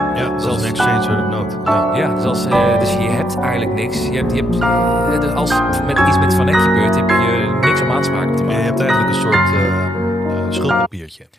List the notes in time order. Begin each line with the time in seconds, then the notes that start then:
Already playing: D2 F#3 A3 D4 G#5 A5 C#6 D6 E6 F#6 G#6 A6
0.20 F#3
0.51 A2
0.79 F#3 F#5 B5 D6 F#6
1.11 A2
1.39 A3
1.66 D4 E5 A5 C#6 E6
1.97 F#3
2.26 A2
2.51 G1 D5 G5 B5 D6
2.81 F#3
3.09 B3
3.37 C#4 F#5 B5
3.44 C#6 B6
3.66 F#3
3.94 D2
4.21 A#1
4.49 F3
4.61 F5 A#5 D6 F6
4.78 A#3
5.08 D4
5.38 F3
5.50 G5 C6 D#6 G6
5.69 F2
5.96 F#2 G#5 C#6 E6 G#6
6.28 F#3
6.53 A#3 A#5 D#6 F#6 A#6
6.82 E4
7.09 F#3 C6 E6 G#6 C7
7.39 C#3
7.63 F#3 C#6 F#6 A#6 C#7
7.92 C#3
8.20 A#3
8.48 E4
8.76 F#3
8.89 A#5 D#6 F#6 A#6
9.06 C#3
9.32 F#2 C6 F6 A6 C7
9.64 F#3
9.95 A#3
10.25 D#4
10.56 F#3
10.69 F5 A#5 D6 F6